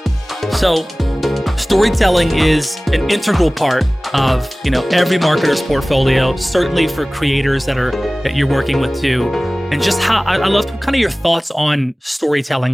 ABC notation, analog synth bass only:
X:1
M:4/4
L:1/16
Q:"Swing 16ths" 1/4=128
K:Db
V:1 name="Analog synth bass" clef=bass
z3 A,, A,,, z3 D,,2 D,, z3 G,,, G,,,- | G,,,3 G,,, G,,, z3 D,, D,, z6 | z3 A,,, A,,, z8 z3 | G,,,8 D,,6 A,,,2- |
A,,,6 D,,8- D,,2 | G,,,8 D,,6 A,,,2 |]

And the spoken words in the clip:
So storytelling is an integral part of you know every marketer's portfolio certainly for creators that are that you're working with too. And just how I, I love kind of your thoughts on storytelling.